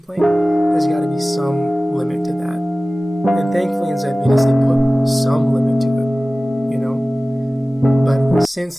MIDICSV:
0, 0, Header, 1, 2, 480
1, 0, Start_track
1, 0, Key_signature, -4, "minor"
1, 0, Tempo, 1016949
1, 92, Time_signature, 4, 2, 24, 8
1, 3990, End_track
2, 0, Start_track
2, 0, Title_t, "Synth keys"
2, 0, Program_c, 0, 88
2, 81, Note_on_c, 0, 53, 69
2, 92, Note_on_c, 0, 63, 63
2, 101, Note_on_c, 0, 68, 65
2, 110, Note_on_c, 0, 77, 76
2, 168, Control_c, 0, 64, 127
2, 1508, Note_off_c, 0, 53, 0
2, 1513, Note_off_c, 0, 63, 0
2, 1518, Note_off_c, 0, 68, 0
2, 1522, Note_off_c, 0, 77, 0
2, 1530, Note_on_c, 0, 55, 69
2, 1534, Note_on_c, 0, 62, 58
2, 1538, Control_c, 0, 64, 0
2, 1540, Note_on_c, 0, 71, 58
2, 1544, Note_on_c, 0, 77, 70
2, 1611, Control_c, 0, 64, 127
2, 2005, Note_on_c, 0, 48, 69
2, 2011, Note_off_c, 0, 55, 0
2, 2012, Note_on_c, 0, 58, 64
2, 2013, Note_off_c, 0, 62, 0
2, 2016, Note_off_c, 0, 71, 0
2, 2018, Note_off_c, 0, 77, 0
2, 2018, Control_c, 0, 64, 0
2, 2019, Note_on_c, 0, 61, 67
2, 2026, Note_on_c, 0, 68, 63
2, 2034, Note_on_c, 0, 75, 62
2, 2056, Note_off_c, 0, 75, 0
2, 2064, Note_on_c, 0, 76, 73
2, 2107, Control_c, 0, 64, 127
2, 3670, Note_off_c, 0, 48, 0
2, 3673, Note_off_c, 0, 58, 0
2, 3677, Note_off_c, 0, 61, 0
2, 3680, Note_off_c, 0, 68, 0
2, 3692, Note_on_c, 0, 48, 54
2, 3694, Note_on_c, 0, 58, 49
2, 3698, Note_on_c, 0, 61, 47
2, 3699, Note_off_c, 0, 76, 0
2, 3702, Note_on_c, 0, 68, 49
2, 3705, Note_on_c, 0, 76, 59
2, 3923, Note_on_c, 0, 53, 74
2, 3932, Note_off_c, 0, 48, 0
2, 3933, Note_off_c, 0, 58, 0
2, 3933, Note_on_c, 0, 63, 67
2, 3935, Note_off_c, 0, 61, 0
2, 3937, Note_off_c, 0, 68, 0
2, 3938, Note_off_c, 0, 76, 0
2, 3939, Control_c, 0, 64, 0
2, 3943, Note_on_c, 0, 68, 66
2, 3953, Note_on_c, 0, 77, 73
2, 3990, Note_off_c, 0, 53, 0
2, 3990, Note_off_c, 0, 63, 0
2, 3990, Note_off_c, 0, 68, 0
2, 3990, Note_off_c, 0, 77, 0
2, 3990, End_track
0, 0, End_of_file